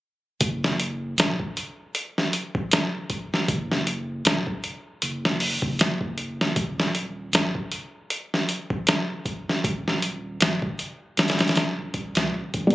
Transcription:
0.41 sub bass F#1, kick, closed hi-hat
0.64 snare
0.80 closed hi-hat
1.17 sub bass B1, snare, closed hi-hat
1.40 kick
1.57 closed hi-hat
1.95 closed hi-hat
2.18 snare
2.33 closed hi-hat
2.55 kick
2.71 snare, closed hi-hat
3.10 kick, closed hi-hat
3.34 snare
3.48 sub bass F#1, kick, closed hi-hat
3.72 snare
3.87 closed hi-hat
4.25 sub bass B1, snare, closed hi-hat
4.47 kick
4.64 closed hi-hat
5.02 sub bass F#1, closed hi-hat
5.25 snare
5.40 open hi-hat
5.62 sub bass F#1, kick
5.79 snare, closed hi-hat
6.01 kick
6.18 closed hi-hat
6.41 snare
6.56 sub bass D#1, kick, closed hi-hat
6.80 snare
6.95 closed hi-hat
7.32 sub bass G#1, snare, closed hi-hat
7.55 kick
7.72 closed hi-hat
8.10 closed hi-hat
8.34 snare
8.49 closed hi-hat
8.70 kick
8.87 snare, closed hi-hat
9.26 kick, closed hi-hat
9.49 snare
9.64 sub bass D#1, kick, closed hi-hat
9.88 snare
10.02 closed hi-hat
10.40 sub bass G#1, snare, closed hi-hat
10.62 kick
10.79 closed hi-hat
11.17 sub bass D#1, snare, closed hi-hat
11.28 snare, closed hi-hat
11.39 snare, closed hi-hat
11.48 snare, closed hi-hat
11.56 snare, closed hi-hat
11.78 sub bass D#1
11.94 kick, closed hi-hat
12.15 sub bass C#2, snare, closed hi-hat
12.32 sub bass D#1
12.54 sub bass A#1, kick, closed hi-hat
12.67 sub bass G1, felt piano G3 B3, kick, closed hi-hat
12.71 felt piano D4

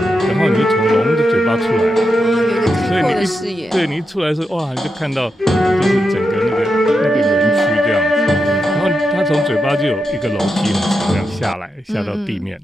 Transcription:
Already playing: double bass D2, oud F#3
0.00 cello F#3, ney F#4, riq
0.19 oud G3, cello G3, ney G4, riq, tombak tek
0.46 ney A#4
0.54 cello A3, oud A3, ney A4
0.83 oud A3, cello C4
0.89 oud A#3, cello A#3, ney A#4, tombak tek
1.58 oud A3, ney A4, riq
1.79 riq
1.94 cello A#3, oud A#3, ney A#4, riq, tombak tek
2.01 ney A4
2.08 oud A#3, cello A#3, ney A#4
2.14 riq
2.18 oud A#3
2.25 oud A#3
2.31 oud A#3, riq, tombak ka
2.42 oud A#3
2.48 oud A#3, ney A4, tombak ka
2.57 oud A#3
2.66 double bass D3, cello F#3, oud F#3, ney F#4, riq, tombak dum
2.84 riq
3.01 tombak tek
3.71 riq, tombak tek
4.41 riq
4.59 riq
4.77 riq, tombak tek
4.95 riq
5.11 riq, tombak ka
5.29 tombak ka
5.40 ney G4
5.46 double bass D2, cello F#3, oud F#3, ney F#4, riq, tombak dum
5.65 riq
5.81 cello G3, oud G3, ney G4, riq, tombak tek
6.15 ney A4
6.24 ney A#4
6.34 ney A4
6.42 ney A#4
6.48 ney A4, tombak tek
6.56 ney A#4
6.65 oud A3, cello A3, ney A4
6.87 oud D4, cello D4, ney D5
7.22 riq
7.41 riq
7.58 riq, tombak tek
7.94 riq, tombak ka
8.10 tombak ka
8.28 double bass D3, riq, tombak dum
8.45 riq
8.63 riq, tombak tek
8.99 riq
9.33 riq, tombak tek
9.70 riq
10.05 riq
10.22 riq, tombak ka
10.39 riq, tombak tek
10.48 riq
10.56 riq, tombak ka
10.65 riq
10.74 riq
10.82 riq
10.91 riq
11.00 riq
11.09 double bass D2, riq, tombak dum
11.27 riq, tombak ka
11.43 riq, tombak tek

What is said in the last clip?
然后你就从龙的嘴巴出来啊，有一个开阔的视野。对，你一出来的时候，哇，你就看到就是整个那个那个园区这样子。嗯嗯。嗯嗯，然后它从嘴巴就有一个楼梯很长，这样下来下到地面。